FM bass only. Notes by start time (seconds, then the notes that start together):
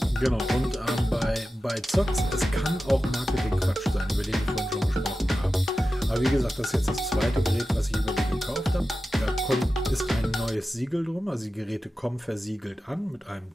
0.02 F#1
0.26 F#1
0.64 F#1
1.12 F#1
1.22 E1
1.94 F#1
2.18 F#1
2.56 F#1
3.04 F#1
3.28 A1
3.52 F#2
3.62 F#2
3.86 F#1
4.10 F#1
4.48 F#1
4.96 F#1
5.20 A1
5.44 F#2
5.54 F#2
5.78 F#1
6.02 F#1
6.40 F#1
6.88 F#1
7.12 A1
7.36 F#2
7.46 F#2
7.70 F#1
7.94 F#1
8.32 F#1
8.80 F#1
9.62 F#1
9.86 F#1
10.24 F#1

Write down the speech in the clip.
Ne? Genau, und ähm, bei, bei Zox, es kann auch Marketing-Quatsch sein, über den wir vorhin schon gesprochen haben. Aber wie gesagt, das ist jetzt das zweite Gerät, was ich über die gekauft habe. Da kommt, ist ein neues Siegel drum, also die Geräte kommen versiegelt an mit einem